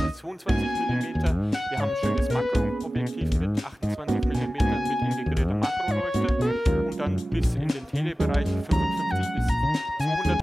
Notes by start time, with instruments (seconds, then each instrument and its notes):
0.48 fretless electric bass G#2, reed electric piano A#3 B3 C#4 F#4, analog synth lead G#5, kick, crash
0.75 muted fretless electric bass stroke, closed hi-hat
0.89 fretless electric bass B2
1.01 closed hi-hat
1.15 fretless electric bass D#2
1.26 kick, closed hi-hat
1.40 fretless electric bass G#2
1.52 analog synth lead F#5, snare, closed hi-hat
1.66 muted fretless electric bass stroke
1.77 fretless electric bass G#2, analog synth lead C#5, closed hi-hat
1.92 muted fretless electric bass stroke
2.03 fretless electric bass G#2, reed electric piano A#3 B3 C#4 G#4, closed hi-hat
2.18 kick
2.30 fretless electric bass B2, analog synth lead B4, snare, closed hi-hat
2.44 muted fretless electric bass stroke
2.53 fretless electric bass G#2, reed electric piano A#3 B3 C#4 G#4, kick, closed hi-hat
2.81 muted fretless electric bass stroke, closed hi-hat
2.95 fretless electric bass B2
3.07 closed hi-hat
3.21 fretless electric bass D#2
3.32 kick, closed hi-hat
3.46 fretless electric bass G#2
3.57 snare, closed hi-hat
3.72 muted fretless electric bass stroke
3.82 fretless electric bass G#2, reed electric piano D#5, closed hi-hat
3.98 muted fretless electric bass stroke
4.07 fretless electric bass G#2, reed electric piano A#3 B3 C#4 F#4 F#5, closed hi-hat
4.23 kick
4.34 fretless electric bass B2, reed electric piano G#5, snare, closed hi-hat
4.49 muted fretless electric bass stroke
4.58 fretless electric bass G#2, reed electric piano A#3 B3 C#4 F#4, analog synth lead G#5, kick, closed hi-hat
4.85 muted fretless electric bass stroke, closed hi-hat
5.02 fretless electric bass B2
5.11 closed hi-hat
5.26 fretless electric bass D#2
5.37 kick, closed hi-hat
5.52 fretless electric bass G#2
5.63 analog synth lead F#5, snare, closed hi-hat
5.77 muted fretless electric bass stroke
5.88 fretless electric bass G#2, analog synth lead C#5, closed hi-hat
6.03 muted fretless electric bass stroke
6.14 fretless electric bass G#2, reed electric piano A#3 B3 C#4 F#4, closed hi-hat
6.29 kick
6.39 fretless electric bass B2, analog synth lead A#4, closed hi-hat
6.55 muted fretless electric bass stroke
6.65 fretless electric bass D#2, reed electric piano F#3 G#3 C#4 F4, kick, closed hi-hat
6.92 muted fretless electric bass stroke, closed hi-hat
7.06 fretless electric bass F#2
7.18 closed hi-hat
7.32 fretless electric bass A#1
7.43 kick, closed hi-hat
7.57 fretless electric bass D#3
7.69 snare, closed hi-hat
7.83 muted fretless electric bass stroke
7.93 fretless electric bass D#3, closed hi-hat
8.09 muted fretless electric bass stroke
8.19 fretless electric bass D#2, reed electric piano F#3 G#3 C#4 G#4 D#5, closed hi-hat
8.34 muted fretless electric bass stroke, kick
8.45 fretless electric bass F#2, snare, closed hi-hat
8.59 muted fretless electric bass stroke
8.70 fretless electric bass D#2, reed electric piano F3 F#3 G#3 C#4, analog synth lead A#5, kick, closed hi-hat
8.96 muted fretless electric bass stroke, closed hi-hat
9.11 fretless electric bass F#2, analog synth lead F#5
9.23 closed hi-hat
9.37 fretless electric bass A#1
9.48 analog synth lead A#5, kick, closed hi-hat
9.63 fretless electric bass D#3
9.74 snare, closed hi-hat
9.88 muted fretless electric bass stroke
9.99 fretless electric bass D#3, analog synth lead G#5, closed hi-hat
10.14 muted fretless electric bass stroke
10.25 fretless electric bass D#2, reed electric piano F#3 G#3 C#4 G#4, closed hi-hat